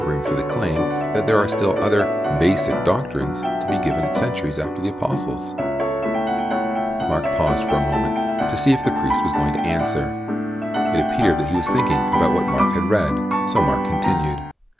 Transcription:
upright piano
Already playing: D2 F#4 B4
0.01 F#4 A4
0.25 D3 D4 F#4 A4 C#5
0.50 B4 D5
0.76 D3 D4 F#4 D5
0.90 F#5
1.01 E5
1.15 C#5
1.28 A2 D5
1.39 B4
1.52 A4 C#5
1.76 D4 F#4 A4 D5
1.99 C#5 E5
2.24 D3 D4 F#4 F#5
2.36 D5
2.48 E5
2.58 C#5
2.70 B1 B4 D5
3.20 F#3 D4 F#4
3.43 E5 G5
3.68 F#3 D4 F#4 D5 F#5
3.91 E5
4.03 C#5
4.15 F#2 B4 D5
4.64 D4 F#4
5.12 F#3 D4 F#4
5.58 C#2 C#5 E5
5.80 A4 C#5
6.02 A3 E4 E5
6.14 G5
6.27 F#5
6.38 G5
6.50 A3 E4 C#5 F#5
6.75 E5 G5
7.00 C#2 F#5
7.12 D5
7.24 C#5 E5
7.47 A3 E4 D5 F#5
7.68 E5 G5
7.93 A3 E4 E5 A5
8.16 G5
8.28 E5
8.39 D2 D5 F#5
8.72 A5
8.83 A3 D4 G5
8.96 A5
9.10 G5 B5
9.33 A3 D4 F#5 A5
9.57 G5
9.69 E5
9.79 A2 D5 F#5
10.28 A3 D4
10.62 E5
10.74 A3 D4 F#5
10.85 E5
10.97 G5
11.09 F#5
11.20 D2 D5 G5
11.54 A5
11.66 G3 B3 D4 C#6
11.78 B5
11.90 F#5 A5
12.13 G3 B3 D4 G5 B5
12.48 C#6
12.58 G2 B5 D6
13.09 B3 D4
13.31 A5 C#6
13.56 G3 B3 D4 G5 B5
13.92 G5
14.04 D2 G5 A#5

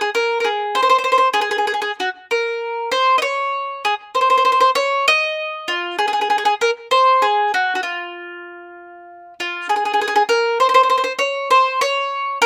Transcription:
mandolin
0.01 G#4
0.15 A#4
0.40 A#4
0.44 G#4
0.75 C5
0.83 C5
0.89 C5
0.98 C5
1.04 C5
1.12 C5
1.18 C5
1.34 G#4
1.41 G#4
1.51 G#4
1.58 G#4
1.67 G#4
1.74 G#4
1.82 G#4
2.00 F#4
2.31 A#4
2.92 C5
3.18 C#5 D#5
3.85 G#4
4.15 C5
4.21 C5
4.30 C5
4.37 C5
4.45 C5
4.52 C5
4.60 C5
4.75 C#5
5.08 D#5
5.68 F4
5.99 G#4
6.08 G#4
6.13 G#4
6.21 G#4
6.30 G#4
6.38 G#4
6.45 G#4
6.61 A#4
6.91 C5
7.22 G#4
7.54 F#4
7.75 F#4
7.83 F4
9.40 F4
9.69 G#4
9.76 G#4
9.85 G#4
9.94 G#4
10.01 G#4
10.08 G#4
10.16 G#4
10.29 A#4
10.60 C5
10.69 C5
10.74 C5
10.83 C5
10.90 C5
10.98 C5
11.04 C5
11.19 C#5
11.51 C5
11.81 C#5
12.42 A#4

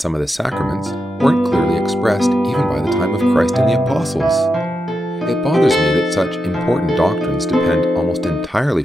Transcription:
steel-string acoustic guitar
0.51 G2
0.86 F4
1.20 B3
1.52 G3 F4
2.19 B3
2.54 G2
2.87 F4
3.20 B3
3.53 C3
3.87 D3
4.20 E3
4.54 F3
4.88 A4
5.21 D#4
5.54 C4 G4
5.71 A4
6.22 D#4
6.54 F3
6.88 A4
7.21 D#4
7.53 C4 A4
8.23 D#4

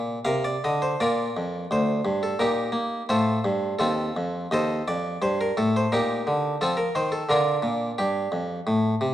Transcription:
harpsichord
Already playing: A#2 A#3 G4
0.25 C3 A#4 F5
0.44 D5
0.64 D3 D#5
0.82 C5
1.00 A#2 F4 A#4 D5
1.37 F2
1.71 D2 C5
2.05 G2
2.23 A4
2.39 A#2 D#4 G4 A#4
2.72 A#3
3.09 A2 F4 A4 C5
3.44 G2
3.79 D#2 C4 F4 A4
4.17 F2
4.51 D#2 A4 C5 D#5
4.88 F2 D5
5.22 G2 C5
5.41 A#4
5.57 A2 A4
5.76 C5
5.92 A#2 D#4 G4 A#4
6.27 D3
6.61 F3 C4 F4 A4
6.77 A#4
6.95 D#3 C5
7.12 A4
7.29 D3 D4 F4 A#4
7.62 A#2
7.98 G2 G4
8.32 F2
8.67 A2
9.01 C3

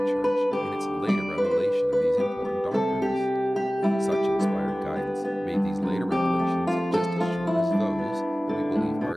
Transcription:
steel-string acoustic guitar
Already playing: G2 D4 B4
0.24 B4
0.51 D3 G4
1.07 G3 D5
1.38 B4
1.45 C5
1.51 B4
1.93 B4
2.18 B3 G4
2.45 B3
2.71 C3 G3 A4
3.02 G4
3.56 G4
3.83 G3 E4
4.12 G4
4.39 G2 D3 B3
4.68 B3
4.96 B3
5.24 B3
5.54 G2
5.83 F#2
6.11 F2 G4
6.39 A3
6.67 F4
6.93 F3 A4
7.20 F4
7.47 E4
7.71 G2 D4
7.99 B3
8.49 D3
8.75 A2
9.01 B2

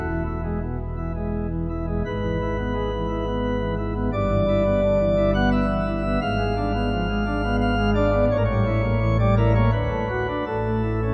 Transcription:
pipe organ
Already playing: E1 E2 E4
0.08 E3
0.25 E4
0.44 G#3
0.62 B2
0.80 E3
0.97 E4
1.15 G#3
1.51 E3
1.69 E4
1.87 G#3
2.05 G#1 G#2 B4
2.23 E3
2.41 E4
2.58 B3
2.75 G#3
2.92 E3
3.09 E4
3.27 B3
3.61 E3
3.78 E4
3.95 B3
4.12 G1 G2 D5
4.30 E3
4.48 E4
4.65 B3
4.82 D3
5.00 E3
5.17 E4
5.34 B3 F#5
5.52 E5
5.69 E3
5.86 E4
6.04 B3
6.21 G#1 G#2 F5
6.38 G#3
6.57 D4
6.74 B3
6.91 F3
7.09 G#3
7.26 D4
7.44 B3
7.61 F5
7.78 G#3
7.95 D4 D5
8.13 B3
8.31 A1 A2 C#5
8.37 A#4
8.45 G3 C#5
8.66 E4
8.83 A#3
9.01 E3
9.19 G3 D5
9.37 E4 A#4
9.55 A#3 C#5
9.72 D2 D3 B4
9.91 A3
10.09 F#4
10.28 D4
10.46 A1 A2 A4
10.65 A3
10.83 E4
11.03 C#4

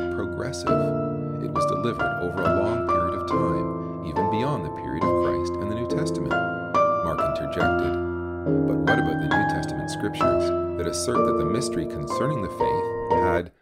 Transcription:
felt piano
Already playing: F2 F5 F6
0.67 D3 A#3 A4 E5 E6
1.56 D5 D6
1.99 F5 F6
2.37 F6
2.45 F2 E5 E6
2.89 D5 D6
3.31 E3 C4 A4 C5 C6
4.16 A4 A5
5.01 F2 C5 C6
5.90 E3 C4 A4
6.31 F5 F6
6.75 D5 D6
7.18 E5 E6
7.60 F2 F5 F6
8.46 D#3 C#4 G#4
8.87 G5 G6
9.31 G#5 G#6
10.21 F2 E5 E6
11.15 F3 A#3 A4 D5 D6
12.10 C5 C6
12.60 A#4 A#5
13.10 F2 A#4 A#5

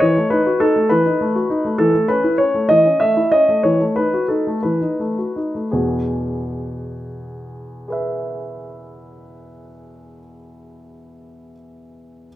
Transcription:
grand piano
0.00 E3 C#5
0.17 A3
0.30 D#4 B4
0.46 F#4
0.60 D#4 A4
0.76 A3
0.89 E3 B4
1.06 D#4
1.21 A3
1.35 F#4
1.50 D#4
1.65 A3
1.78 E3 A4
1.94 A3
2.08 C#4 B4
2.24 E4
2.38 C#4 C#5
2.54 A3
2.69 E3 D#5
2.86 C#4
3.00 A3 E5
3.17 E4
3.32 C#4 D#5
3.49 A3
3.63 E3 C#5
3.80 A3
3.96 D#4 B4
4.14 F#4
4.28 D#4 A4
4.47 A3
4.63 E3 B4
4.82 D#4
5.00 A3
5.18 F#4
5.36 D#4
5.55 A3
5.71 E2 B2 G#4
7.88 G#4 B4
7.92 E5

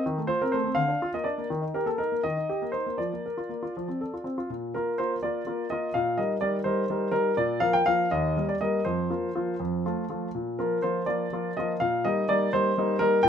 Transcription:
grand piano
0.06 D#3
0.18 A3
0.27 F4 C5
0.42 C4 A#4
0.52 A3 C5
0.64 C4
0.75 D3 F5
0.88 D4
1.02 F4
1.14 A#3 D#5
1.24 D4 D5
1.38 A#3
1.50 D#3
1.62 D#4
1.74 G4 A#4
1.86 A#3 A4
1.98 D#4 A#4
2.12 A#3
2.23 D#3 D#5
2.37 D#4
2.49 G4
2.62 A#3
2.72 D#4 C5
2.86 A#3
2.98 F3 D5
3.13 A#3
3.26 A#4
3.38 F4
3.49 A#3
3.63 F4
3.77 F3
3.88 C4
4.01 A4
4.14 F4
4.24 C4
4.38 F4
4.50 A#2
4.74 A#3 F4 A#4
4.98 A#3 F4 A#4 C5
5.23 A#3 F4 A#4 D5
5.47 A#3 F4 A#4
5.70 A#3 F4 A#4 D#5
5.94 A#2 F5
6.18 G3 D#4 A#4 D#5
6.41 G3 D#4 A#4 D5
6.64 G3 D#4 A#4 C5
6.90 G3 D#4 A#4
7.12 G3 D#4 A#4
7.37 A#2 D5
7.60 F3 A#3 A#4 F5
7.73 G5
7.86 F3 A#3 A#4 F5
8.11 D#2 D#5
8.37 G3 A#3 A#4
8.49 D5
8.61 G3 A#3 A#4 D#5
8.85 F2 C5
9.09 F3 A#3 F4
9.35 F3 A#3 F4
9.60 F2
9.86 F3 A3 F4
10.09 F3 A3 F4
10.35 A#2
10.59 F3 A#3 F4 A#4
10.82 F3 A#3 F4 C5
11.06 F3 A#3 F4 D5
11.32 F3 A#3 F4
11.57 F3 A#3 F4 D#5
11.80 A#2 F5
12.05 G3 A#3 D#4 D#5
12.29 G3 A#3 D#4 D5
12.53 G3 A#3 D#4 C5
12.78 G3 A#3 D#4
12.99 G3 A#3 D#4 A#4
13.23 A#2 G5

